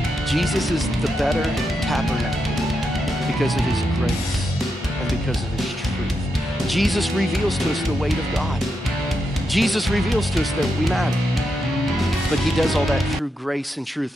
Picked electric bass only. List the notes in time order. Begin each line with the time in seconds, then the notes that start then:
0.04 D2
0.31 D2
0.56 D2
0.81 B1
1.07 D2
1.32 A2
1.58 A1
1.83 A1
2.08 D2
2.58 D2
2.83 D2
3.08 D2
3.33 B1
3.59 A1
4.09 F#1
4.34 F#1
4.84 D2
5.09 F#1
5.35 F#1
5.60 muted picked electric bass stroke
5.85 F#1
6.10 F#1
6.35 D2
6.60 F#1
6.85 E2
7.36 F#1
7.61 A1
7.86 F#1
8.11 F#1
8.37 F#1
8.86 D2
9.11 F#1
9.36 F#1
9.63 muted picked electric bass stroke
9.87 F#1
10.12 F#1
10.37 D2
10.61 F#1
10.87 B1
11.37 D2
11.87 F#1
12.13 F#1
12.38 F#1
12.63 F#1
13.14 F#1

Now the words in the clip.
Jesus is the better tabernacle because of his grace and because of his truth. Jesus reveals to us the weight of God. Jesus reveals to us that we matter. But he does all that through grace and truth.